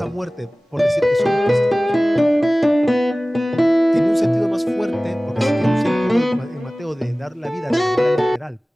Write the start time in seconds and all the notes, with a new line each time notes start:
0.06 E2
0.77 E3 D5
1.02 B4
1.19 G#3
1.25 G4
1.46 B2 B4
1.71 G4
1.89 G#3
1.94 E4
2.15 E3 D4
2.42 E4
2.62 D4
2.83 E2
2.87 B3
3.35 B3
3.53 E3
3.58 E4
3.97 B3
4.23 B2
4.67 B3
4.93 G#2
5.36 A2
5.41 D4 G4
5.62 B2 A3 D4
5.85 F#3 B3
6.10 B3
6.32 B3
7.01 B2
7.45 A4
7.70 B3 F#4 B4
7.97 F#4 B4
8.18 F#4 A4